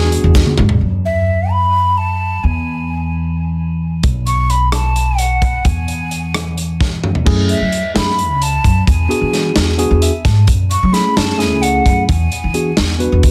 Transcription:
0.00 0.15 E2 medium
0.00 0.53 B3 medium
0.00 0.53 D4 medium
0.00 0.54 F#4 medium
0.00 0.54 G#4 loud
0.00 0.54 G#4 medium
0.12 closed hi-hat medium
0.12 shaker soft
0.24 0.42 E2 medium
0.35 kick loud
0.35 snare medium
0.35 shaker soft
0.46 high tom medium
0.58 0.76 G#2 medium
0.58 mid tom medium
0.69 floor tom medium
0.81 2.39 F#2 medium
1.05 1.52 E5 medium
1.51 1.99 B5 medium
1.97 2.45 A5 medium
2.43 4.01 E2 medium
2.43 3.12 G#5 medium
4.03 5.62 B1 medium
4.03 kick medium
4.03 closed hi-hat medium
4.27 4.51 C#6 medium
4.27 closed hi-hat soft
4.50 4.72 B5 medium
4.50 closed hi-hat soft
4.72 5.20 A5 medium
4.72 cross-stick medium
4.72 closed hi-hat medium
4.96 closed hi-hat soft
5.18 5.66 F#5 medium
5.18 closed hi-hat medium
5.42 kick medium
5.42 closed hi-hat soft
5.65 7.23 E2 medium
5.65 6.57 G#5 medium
5.65 kick medium
5.65 closed hi-hat medium
5.88 closed hi-hat soft
6.11 closed hi-hat soft
6.34 cross-stick medium
6.34 closed hi-hat medium
6.58 closed hi-hat soft
6.81 kick medium
6.81 snare soft
7.04 mid tom medium
7.15 floor tom medium
7.26 7.53 F#2 medium
7.26 7.58 A3 medium
7.26 7.58 C#4 medium
7.26 7.58 E4 medium
7.26 7.59 G#4 medium
7.26 kick medium
7.26 crash medium
7.49 7.92 E5 medium
7.49 closed hi-hat medium
7.60 7.78 F#3 medium
7.72 closed hi-hat soft
7.94 8.30 F#2 medium
7.94 8.11 A3 medium
7.94 8.11 C#4 soft
7.94 8.11 E4 soft
7.94 8.11 G#4 medium
7.94 8.44 B5 medium
7.94 snare loud
7.94 closed hi-hat medium
8.19 closed hi-hat soft
8.30 8.57 C#2 medium
8.42 8.88 A5 medium
8.42 closed hi-hat medium
8.64 8.82 F#2 medium
8.64 kick medium
8.64 closed hi-hat medium
8.87 9.05 E2 medium
8.87 9.53 G#5 medium
8.87 kick loud
8.87 closed hi-hat medium
9.09 9.74 B3 medium
9.09 9.74 D4 medium
9.09 9.74 F#4 medium
9.09 9.75 G#4 medium
9.09 closed hi-hat medium
9.21 9.48 E3 medium
9.33 snare soft
9.33 closed hi-hat medium
9.56 9.82 E2 medium
9.56 snare loud
9.56 closed hi-hat medium
9.78 10.11 B3 medium
9.78 10.11 D4 medium
9.78 10.11 F#4 medium
9.78 10.11 G#4 medium
9.78 closed hi-hat medium
9.91 10.08 E2 medium
10.02 10.24 E5 medium
10.02 closed hi-hat medium
10.25 10.48 G#2 medium
10.25 10.46 A5 medium
10.25 kick medium
10.25 snare soft
10.25 closed hi-hat medium
10.47 10.74 F#2 medium
10.47 kick loud
10.47 closed hi-hat medium
10.71 10.94 C#6 medium
10.71 closed hi-hat medium
10.83 11.00 F#3 medium
10.92 11.36 A3 medium
10.92 11.37 C#4 medium
10.92 11.37 E4 medium
10.92 11.38 G#4 medium
10.92 11.18 B5 medium
10.92 snare soft
10.92 closed hi-hat medium
11.16 11.51 F#2 medium
11.16 11.40 A5 medium
11.16 snare medium
11.16 closed hi-hat medium
11.38 12.03 A3 medium
11.38 12.04 C#4 medium
11.38 12.04 E4 medium
11.38 12.04 G#4 medium
11.38 11.63 G#5 medium
11.38 snare soft
11.38 closed hi-hat medium
11.51 11.78 C#2 medium
11.61 12.07 F#5 medium
11.61 closed hi-hat medium
11.86 12.04 F#2 medium
11.86 kick medium
11.86 closed hi-hat medium
12.07 12.26 E2 loud
12.07 12.96 G#5 medium
12.07 kick medium
12.07 closed hi-hat medium
12.32 closed hi-hat medium
12.44 12.70 E3 medium
12.54 12.70 B3 medium
12.54 12.70 D4 soft
12.54 12.70 F#4 medium
12.54 12.71 G#4 medium
12.54 closed hi-hat soft
12.77 13.04 E2 medium
12.77 snare loud
12.77 closed hi-hat medium
12.99 13.30 B3 medium
12.99 13.30 D4 medium
12.99 13.30 F#4 medium
12.99 13.30 B4 medium
12.99 closed hi-hat soft
13.12 13.30 E2 medium
13.23 kick medium
13.23 closed hi-hat medium

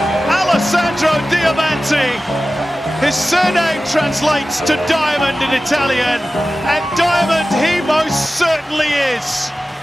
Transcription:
0.00 0.19 D#1 medium
0.00 0.20 D#2 medium
0.00 0.11 D#5 medium
0.00 0.13 G5 loud
0.12 0.24 C5 medium
0.12 0.25 D#5 medium
0.24 0.41 A#3 soft
0.24 0.41 C#4 soft
0.24 0.41 D#4 medium
0.24 0.42 A#4 medium
0.24 0.42 C#5 medium
0.43 0.55 C5 medium
0.43 0.55 D#5 medium
0.53 0.78 G#1 medium
0.53 0.78 G#2 medium
0.53 1.40 C#5 medium
0.53 1.59 F5 medium
0.82 1.04 A#1 medium
0.82 1.04 A#2 medium
1.12 1.34 C#2 medium
1.12 1.34 C#3 medium
1.40 1.62 C2 medium
1.40 1.62 C3 medium
1.40 1.58 G#4 soft
1.40 1.59 C#5 medium
1.58 1.70 D#5 medium
1.69 1.94 C#2 medium
1.69 1.94 C#3 medium
1.69 1.87 F4 medium
1.69 1.87 G#4 medium
1.69 1.88 C#5 medium
1.87 1.99 D#5 medium
1.98 2.15 G#3 soft
1.98 2.15 C#4 soft
1.98 2.15 F4 soft
1.98 2.16 F#5 medium
2.18 2.29 F5 medium
2.27 2.52 C#2 medium
2.27 2.53 C#3 medium
2.27 2.45 A#4 medium
2.27 2.45 C#5 medium
2.27 2.46 E5 medium
2.46 2.57 D#5 medium
2.57 2.73 A#3 soft
2.57 2.73 C#4 soft
2.57 2.74 G4 soft
2.57 2.75 F#5 medium
2.75 2.86 E5 medium
2.85 3.10 D#2 medium
2.85 3.10 D#3 medium
2.85 3.03 F5 medium
3.05 3.32 C5 soft
3.05 3.31 D#5 soft
3.05 3.33 F#5 medium
3.15 3.31 G#3 soft
3.15 3.31 C4 soft
3.15 3.32 D#4 soft
3.32 3.44 D#5 medium
3.43 3.68 G#1 medium
3.43 3.68 G#2 medium
3.43 3.72 F#4 medium
3.43 3.72 G#4 medium
3.43 3.72 C5 medium
3.72 3.88 G#3 soft
3.72 3.89 C4 soft
3.72 3.89 D#4 soft
3.72 3.90 G#4 soft
3.72 3.90 C5 soft
3.72 3.91 D#5 medium
3.90 4.02 F5 medium
4.00 4.26 C#2 medium
4.00 4.26 C#3 medium
4.00 4.19 D#5 medium
4.20 4.31 F5 medium
4.31 4.47 G#3 soft
4.31 4.47 C#4 soft
4.31 4.47 F4 soft
4.31 4.49 G#5 medium
4.49 4.60 F#5 medium
4.59 4.84 F1 medium
4.59 4.85 F2 medium
4.59 4.77 A4 medium
4.59 4.77 C5 medium
4.59 4.78 F5 medium
4.77 5.05 A4 soft
4.77 5.05 C5 soft
4.77 5.07 D#5 medium
4.90 5.06 A3 soft
4.90 5.06 C4 soft
4.90 5.07 F4 soft
5.08 5.19 F#5 medium
5.18 5.43 A#1 medium
5.18 5.43 A#2 medium
5.18 5.35 G#5 medium
5.36 5.48 A#5 medium
5.47 5.63 A#3 soft
5.47 5.63 C#4 soft
5.47 5.63 F4 soft
5.47 5.65 F#5 medium
5.65 5.76 F5 medium
5.77 6.01 F1 medium
5.77 6.01 F2 medium
5.77 6.04 F4 medium
5.77 6.05 A#4 medium
5.77 6.06 C#5 medium
6.05 6.21 A#3 soft
6.05 6.21 C#4 soft
6.05 6.22 F4 soft
6.05 6.23 D#5 medium
6.23 6.35 F5 medium
6.34 6.59 D#1 medium
6.34 6.59 D#2 medium
6.34 6.62 G4 medium
6.34 6.62 A#4 medium
6.34 6.63 D#5 medium
6.63 6.79 A#3 soft
6.63 6.79 C#4 soft
6.63 6.80 G4 soft
6.63 6.80 D#5 medium
6.63 6.80 G5 medium
6.63 6.81 A#5 medium
6.80 6.92 C#6 medium
6.91 7.17 A#1 medium
6.91 7.17 A#2 medium
6.91 7.10 C6 medium
7.11 7.38 D#5 medium
7.11 7.38 G5 medium
7.11 7.39 A#5 medium
7.21 7.44 G1 medium
7.21 7.44 G2 medium
7.40 7.51 G5 medium
7.51 7.75 G#1 medium
7.51 7.75 G#2 medium
7.51 8.06 C5 medium
7.51 8.05 D#5 medium
7.51 8.08 G#5 medium
7.80 7.96 G#3 soft
7.80 7.97 C4 soft
7.80 7.97 F#4 medium
8.09 8.26 C#2 medium
8.09 8.26 C#3 medium
8.09 8.26 C#5 medium
8.09 8.26 F5 medium
8.09 8.26 G#5 medium

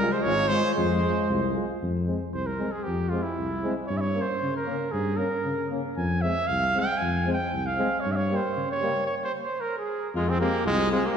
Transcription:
0.00 0.14 G3 medium
0.00 0.10 G#3 medium
0.00 0.14 A#4 loud
0.12 0.24 G#3 medium
0.12 0.24 C5 medium
0.22 0.54 G#1 loud
0.22 0.49 G#3 medium
0.22 0.36 G#3 medium
0.22 0.35 F4 medium
0.22 0.49 C#5 loud
0.48 0.74 G#3 medium
0.48 0.62 G#3 medium
0.48 0.62 F4 medium
0.48 0.74 C5 loud
0.74 1.06 F2 loud
0.74 1.50 G#3 medium
0.74 0.87 G#3 medium
0.74 0.88 F4 medium
0.74 1.50 C5 medium
1.03 1.13 G#3 medium
1.03 1.14 F4 medium
1.29 1.58 C2 medium
1.29 1.40 G#3 medium
1.29 1.40 F4 medium
1.54 1.65 G#3 medium
1.54 1.66 F4 medium
1.82 2.11 F2 medium
2.07 2.18 G#3 soft
2.07 2.18 C4 medium
2.34 2.62 C2 medium
2.34 2.48 C5 medium
2.46 2.73 A#4 medium
2.59 2.69 G#3 medium
2.59 2.69 C4 medium
2.72 2.85 G#4 medium
2.83 3.15 F2 medium
2.83 3.11 G4 medium
3.09 3.22 G#3 medium
3.09 3.23 C4 medium
3.09 3.24 F4 medium
3.22 3.76 E4 medium
3.39 3.67 C2 medium
3.64 3.74 G#3 medium
3.64 3.74 C4 medium
3.87 4.19 G2 medium
3.87 3.99 C#5 medium
3.97 4.23 C#5 medium
3.97 4.02 E5 medium
4.14 4.25 A#3 medium
4.14 4.26 C#4 medium
4.21 4.56 C5 medium
4.43 4.71 C#3 medium
4.56 4.93 A#4 medium
4.66 4.77 A#3 medium
4.66 4.77 C#4 medium
4.92 5.22 G2 medium
4.92 5.19 G#4 medium
5.17 5.28 A#3 medium
5.17 5.29 C#4 medium
5.17 5.70 A#4 medium
5.45 5.74 C#3 medium
5.70 5.81 A#3 medium
5.70 5.81 C#4 medium
5.97 6.26 F2 medium
5.97 6.23 G#5 medium
6.22 6.33 G#3 medium
6.22 6.33 C4 medium
6.22 6.49 E5 loud
6.47 6.78 C2 medium
6.47 6.81 F5 loud
6.74 6.86 G#3 medium
6.74 6.84 C4 medium
6.79 6.99 G5 loud
6.98 7.33 G#5 medium
7.02 7.30 F2 medium
7.26 7.37 G#3 medium
7.26 7.37 C4 medium
7.33 7.68 G5 medium
7.53 7.82 C2 medium
7.66 8.02 F5 medium
7.78 7.88 G#3 medium
7.78 7.88 C4 medium
8.01 8.13 C#5 medium
8.06 8.34 G2 medium
8.12 8.18 E5 medium
8.16 8.37 C#5 medium
8.31 8.41 G3 medium
8.31 8.42 A#3 medium
8.36 8.71 C5 medium
8.57 8.86 C#3 medium
8.71 9.05 C#5 medium
8.82 8.93 G3 medium
8.82 8.93 A#3 medium
9.06 9.15 C#5 medium
9.24 9.32 C5 medium
9.43 9.62 C5 medium
9.61 9.77 A#4 medium
9.78 10.10 G#4 medium
10.15 10.43 F2 medium
10.15 10.31 G#3 medium
10.15 10.31 F4 medium
10.29 10.40 C4 loud
10.29 10.39 G#4 medium
10.39 10.50 G#3 medium
10.39 10.64 A#3 loud
10.39 10.50 C4 medium
10.39 10.64 G4 medium
10.65 10.94 C2 loud
10.65 10.90 G#3 loud
10.65 10.89 F4 medium
10.91 11.01 G#3 medium
10.91 11.08 G#3 loud
10.91 11.02 C4 medium
10.91 11.07 F4 medium
11.06 11.16 A#3 medium
11.06 11.16 G4 medium

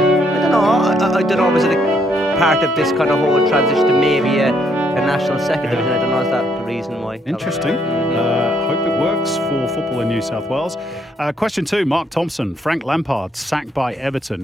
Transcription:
0.00 1.34 D3 medium
0.00 1.35 D3 medium
0.00 0.66 F#3 medium
0.00 0.63 D4 medium
0.00 0.18 F#4 loud
0.00 0.64 F#4 medium
0.00 0.21 F#5 loud
0.19 0.66 D4 medium
0.19 0.68 D5 loud
0.64 1.39 F#3 medium
0.64 1.41 A3 medium
0.64 1.34 D4 medium
0.64 1.35 F#4 medium
0.64 0.70 B4 loud
0.69 1.13 A4 loud
1.35 2.49 G2 medium
1.35 2.48 G2 medium
1.35 2.07 G3 medium
1.35 2.74 B3 medium
1.35 1.65 B3 loud
1.35 2.75 D4 medium
1.35 1.62 B4 loud
1.60 1.86 C#4 medium
1.60 1.86 C#5 loud
1.84 1.94 E4 medium
1.84 2.08 E5 loud
2.08 2.53 G3 medium
2.08 2.34 D4 medium
2.08 2.33 D5 loud
2.31 2.80 E4 loud
2.31 2.78 E5 loud
2.76 4.18 F#2 medium
2.76 4.16 A3 medium
2.76 4.18 A3 medium
2.76 4.17 C#4 medium
2.76 4.18 F#4 medium
2.76 2.85 C#5 loud
2.82 2.90 C#4 loud
3.03 3.26 D4 medium
3.03 3.27 D5 loud
3.26 3.50 F#4 loud
3.26 3.49 F#5 loud
3.50 3.73 E4 loud
3.50 3.73 E5 loud
3.73 4.21 F#4 loud
3.73 4.21 F#5 loud
3.73 3.78 G5 loud
4.18 5.69 D3 medium
4.18 5.69 F#3 medium
4.18 5.67 A3 medium
4.18 5.68 F#4 medium
4.18 4.48 A4 loud
4.23 5.69 D3 medium
4.23 4.48 A3 loud
4.46 4.71 B3 medium
4.46 4.72 B4 loud
4.71 4.96 D4 medium
4.71 4.95 D5 loud
4.96 5.04 C#4 medium
4.96 5.20 C#5 loud
5.22 5.71 D4 medium
5.22 5.72 D5 loud
5.70 7.07 E3 medium
5.70 7.09 E3 medium
5.70 7.09 G3 medium
5.70 7.36 B3 medium
5.70 7.36 E4 medium
5.70 6.52 E4 medium
5.70 6.53 E5 loud
7.41 10.97 E3 medium
7.41 10.99 E3 medium
7.41 10.99 G3 medium
7.41 11.00 E4 medium
7.41 10.98 E5 medium
7.47 11.04 G3 medium
7.54 11.11 B3 medium
7.61 11.18 E4 medium
7.68 11.25 B4 medium

